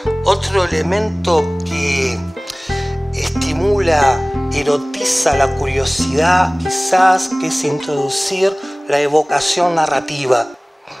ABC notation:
X:1
M:4/4
L:1/16
Q:1/4=91
K:C
V:1 name="Ukulele"
A4 E4 A2 E2 E2 c2 | G4 C4 G2 C2 C2 B2 | G4 C4 G2 C2 C2 A B | G4 D4 G2 D2 D2 F2 |]
V:2 name="Fingered electric bass" clef=bass
F,,,4 F,,8- F,,2 z2 | E,,,8- E,,,2 E,,,2 z4 | E,,,4 E,,4 z8 | z16 |]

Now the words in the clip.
otro elemento que estimula, erotiza la curiosidad, quizás, que es introducir la evocación narrativa.